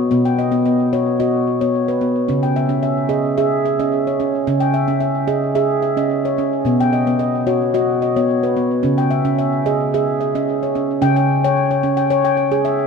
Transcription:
0.00 0.11 B4 medium
0.11 2.25 B2 medium
0.11 0.38 B3 medium
0.25 0.66 G5 soft
0.39 0.64 D#5 medium
0.52 0.79 B3 medium
0.66 1.07 D#5 medium
0.93 1.19 F#4 medium
0.93 1.34 C#5 medium
1.20 1.47 F#4 medium
1.20 1.61 D#5 medium
1.61 1.89 B3 medium
1.61 2.02 C#5 medium
1.88 2.29 B4 medium
2.01 2.29 B3 medium
2.28 4.43 C#3 medium
2.28 2.56 C#4 medium
2.43 2.83 G5 soft
2.56 2.81 E5 medium
2.69 2.97 C#4 medium
2.83 3.24 E5 medium
3.09 3.36 G#4 medium
3.09 3.51 D#5 medium
3.38 3.65 G#4 medium
3.38 3.64 E5 medium
3.65 4.07 E5 medium
3.79 4.07 C#4 medium
3.79 4.20 D#5 medium
4.07 4.47 C#5 medium
4.20 4.46 C#4 medium
4.47 6.62 C#3 medium
4.47 4.74 C#4 medium
4.60 5.01 G5 medium
4.74 4.99 E5 medium
4.88 5.15 C#4 medium
5.00 5.42 E5 medium
5.28 5.54 G#4 medium
5.28 5.70 D#5 medium
5.55 5.83 G#4 medium
5.55 5.81 E5 medium
5.82 6.24 E5 soft
5.97 6.25 C#4 medium
5.97 6.38 D#5 medium
6.25 6.65 C#5 medium
6.38 6.65 C#4 medium
6.65 8.79 B2 medium
6.65 6.93 B3 medium
6.80 7.20 G5 medium
6.93 7.18 D#5 medium
7.07 7.34 B3 medium
7.19 7.61 D#5 medium
7.47 7.73 F#4 medium
7.47 7.88 C#5 medium
7.74 8.02 F#4 medium
7.74 8.01 D#5 medium
8.02 8.43 D#5 medium
8.16 8.43 B3 medium
8.16 8.57 C#5 medium
8.43 8.84 B4 medium
8.57 8.84 B3 medium
8.83 10.98 C#3 medium
8.83 9.11 C#4 medium
8.98 9.38 G5 medium
9.11 9.37 E5 medium
9.25 9.52 C#4 medium
9.39 9.80 E5 medium
9.66 9.93 G#4 medium
9.66 10.07 D#5 medium
9.94 10.21 G#4 medium
9.94 10.19 E5 medium
10.21 10.62 E5 soft
10.35 10.62 C#4 medium
10.35 10.75 D#5 medium
10.63 11.03 C#5 medium
10.75 11.00 C#4 medium
11.02 12.87 C#3 medium
11.02 11.29 C#4 medium
11.02 11.15 G5 medium
11.16 11.43 G5 medium
11.44 11.70 C#5 medium
11.44 11.84 G5 medium
11.71 12.09 C#5 medium
11.83 12.11 C#4 medium
11.97 12.23 G5 medium
12.10 12.36 C#5 medium
12.25 12.65 G5 medium
12.37 12.79 C#5 medium
12.52 12.79 G#4 medium
12.65 12.87 E5 medium

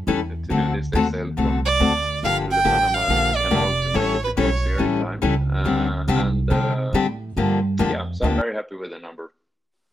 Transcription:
0.07 0.49 E2 medium
0.07 0.19 E3 medium
0.07 0.19 G3 medium
0.07 0.19 C#4 medium
0.07 0.19 E4 medium
0.07 0.19 A4 loud
0.50 0.92 D2 medium
0.50 0.72 D3 medium
0.50 0.72 A3 medium
0.50 0.72 C4 medium
0.50 0.72 F#4 medium
0.50 0.72 A4 medium
0.93 1.35 D#2 medium
0.93 1.06 D3 medium
0.93 1.06 A3 medium
0.93 1.06 C4 medium
0.93 1.06 F#4 medium
0.93 1.06 A4 medium
1.37 1.78 C2 medium
1.37 1.58 D3 medium
1.37 1.59 A3 medium
1.37 1.58 C4 medium
1.37 1.59 F#4 medium
1.37 1.59 A4 medium
1.65 2.19 D5 medium
1.80 2.21 D2 medium
1.80 1.91 D3 medium
1.80 1.91 A3 medium
1.80 1.91 C4 medium
1.80 1.92 F#4 medium
1.80 1.91 A4 medium
2.23 2.64 G1 medium
2.23 2.45 D3 medium
2.23 2.45 F3 medium
2.23 2.45 A#3 medium
2.23 2.45 D4 medium
2.23 2.45 G4 medium
2.23 2.36 F5 loud
2.51 2.96 G5 loud
2.64 3.06 A1 medium
2.64 2.76 D3 medium
2.64 2.76 F3 medium
2.64 2.76 A#3 medium
2.64 2.76 D4 medium
2.64 2.76 G4 medium
2.94 3.38 F5 loud
3.08 3.50 A#1 medium
3.08 3.30 D3 medium
3.08 3.30 F3 medium
3.08 3.30 A#3 medium
3.08 3.31 D4 medium
3.08 3.31 G4 medium
3.36 3.97 D5 medium
3.50 3.93 F1 medium
3.50 3.62 D3 medium
3.50 3.62 F3 medium
3.50 3.62 A#3 medium
3.50 3.62 D4 medium
3.50 3.62 G4 medium
3.94 4.36 A1 medium
3.94 4.15 E3 medium
3.94 4.16 G3 medium
3.94 4.16 C#4 medium
3.94 4.16 E4 medium
3.94 4.16 A4 medium
3.94 4.22 C#5 medium
4.24 4.31 B4 medium
4.37 4.79 B1 medium
4.37 4.48 E3 medium
4.37 4.48 G3 medium
4.37 4.48 C#4 medium
4.37 4.48 E4 medium
4.37 4.49 A4 medium
4.37 4.77 C#5 medium
4.78 5.21 A1 medium
4.78 5.00 E3 medium
4.78 5.01 G3 medium
4.78 5.01 C#4 medium
4.78 5.01 E4 medium
4.78 5.01 A4 medium
5.22 5.64 C#2 medium
5.22 5.33 E3 medium
5.22 5.33 G3 medium
5.22 5.33 C#4 medium
5.22 5.34 E4 medium
5.22 5.34 A4 medium
5.64 6.06 D2 medium
5.64 5.87 D3 medium
5.64 5.87 G3 medium
5.64 5.87 C4 medium
5.64 5.87 D4 medium
5.64 5.87 G4 medium
6.08 6.49 C2 medium
6.08 6.20 D3 medium
6.08 6.20 G3 medium
6.08 6.20 C4 medium
6.08 6.20 D4 loud
6.08 6.20 G4 loud
6.50 6.92 C3 medium
6.50 6.72 D3 medium
6.50 6.72 G3 medium
6.50 6.72 C4 medium
6.50 6.72 D4 medium
6.50 6.73 G4 medium
6.93 7.35 A2 medium
6.93 7.05 D3 medium
6.93 7.06 G3 medium
6.93 7.06 C4 medium
6.93 7.06 D4 medium
6.93 7.06 G4 medium
7.36 7.78 G2 medium
7.36 7.58 D3 medium
7.36 7.58 F3 medium
7.36 7.59 A#3 medium
7.36 7.59 D4 medium
7.36 7.59 G4 medium
7.79 8.21 F2 medium
7.79 7.91 D3 medium
7.79 7.91 F3 medium
7.79 7.91 A#3 medium
7.79 7.91 D4 medium
7.79 7.91 G4 medium
8.22 8.41 D2 medium
8.22 8.41 D3 medium
8.22 8.41 F3 medium
8.22 8.41 A#3 medium
8.22 8.41 D4 medium
8.22 8.41 G4 medium

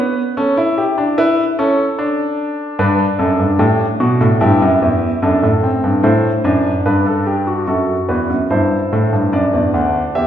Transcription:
0.00 0.21 B3 medium
0.00 0.34 B4 medium
0.37 0.56 C#4 loud
0.37 0.62 A4 medium
0.57 0.82 E4 medium
0.78 1.02 G4 medium
0.98 1.17 D4 medium
1.18 1.43 E4 loud
1.18 1.43 B4 medium
1.59 1.83 C#4 loud
1.59 2.76 A4 medium
1.99 2.77 D4 medium
2.79 3.04 G2 medium
2.79 4.38 D4 medium
2.79 3.04 B4 medium
3.19 3.39 F#2 medium
3.19 3.44 A4 medium
3.39 3.59 G2 medium
3.59 3.85 A2 medium
3.59 3.85 G4 medium
4.00 4.20 B2 medium
4.00 4.26 F#4 medium
4.21 4.41 A2 medium
4.41 4.61 G2 medium
4.41 5.20 E4 medium
4.41 5.20 G4 medium
4.62 4.81 F#2 medium
4.82 5.07 E2 medium
5.22 5.42 F#2 medium
5.22 5.48 D4 medium
5.22 6.02 A4 medium
5.43 5.68 A2 medium
5.63 5.89 C4 medium
5.84 6.04 G2 medium
6.03 6.29 A2 medium
6.03 6.29 E4 medium
6.03 6.83 C5 medium
6.44 6.70 F#2 medium
6.44 7.65 D4 medium
6.86 7.66 G2 medium
6.86 7.06 B4 medium
7.06 7.27 A4 medium
7.27 7.47 G4 medium
7.47 7.66 F#4 medium
7.67 7.93 F#2 medium
7.67 8.48 F#4 medium
7.67 7.94 A4 medium
8.09 8.29 E2 medium
8.09 8.35 B4 medium
8.30 8.50 F#2 medium
8.51 8.77 G2 medium
8.51 9.31 E4 medium
8.51 9.31 C5 medium
8.93 9.13 A2 medium
9.13 9.33 G2 medium
9.33 9.53 F#2 medium
9.33 10.12 D4 medium
9.33 10.12 D5 medium
9.53 9.73 E2 medium
9.74 9.99 D2 medium
10.15 10.27 E2 medium
10.15 10.27 G4 medium
10.15 10.27 E5 medium

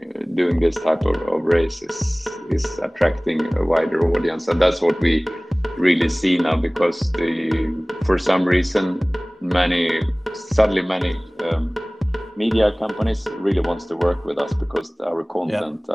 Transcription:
0.51 kick loud
0.76 cross-stick medium
1.01 kick loud
1.14 cross-stick medium
1.51 kick loud
1.51 cross-stick medium
1.89 cross-stick medium
2.01 kick loud
2.26 cross-stick medium
2.51 kick loud
2.64 cross-stick medium
3.01 kick loud
3.01 cross-stick medium
3.40 cross-stick medium
3.52 kick loud
3.77 cross-stick medium
4.01 kick loud
4.15 cross-stick medium
4.51 kick loud
4.51 cross-stick medium
4.90 cross-stick medium
5.01 kick loud
5.27 cross-stick medium
5.51 kick loud
5.65 cross-stick medium
6.01 kick loud
6.01 cross-stick medium
6.39 cross-stick medium
6.51 kick loud
6.76 cross-stick medium
7.02 kick loud
7.14 cross-stick medium
7.51 kick loud
7.51 cross-stick medium
7.89 cross-stick medium
8.02 kick loud
8.26 cross-stick medium
8.52 kick loud
8.76 cross-stick medium
9.01 kick loud
9.14 cross-stick medium
9.51 kick loud
9.51 cross-stick medium
9.89 cross-stick medium
10.01 kick loud
10.26 cross-stick medium
10.51 kick loud
10.64 cross-stick medium
11.01 kick loud
11.01 cross-stick medium
11.39 cross-stick medium
11.51 kick loud
11.76 cross-stick medium
12.01 kick loud
12.14 cross-stick medium
12.51 kick loud
12.51 cross-stick medium
12.89 cross-stick medium
13.01 kick loud
13.26 cross-stick medium
13.51 kick loud
13.64 cross-stick medium
14.01 kick loud
14.01 cross-stick medium
14.39 cross-stick medium
14.51 kick loud
14.76 cross-stick medium

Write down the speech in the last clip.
doing this type of, of race is, is attracting a wider audience and that's what we really see now because the for some reason many suddenly many um, media companies really wants to work with us because our content yeah.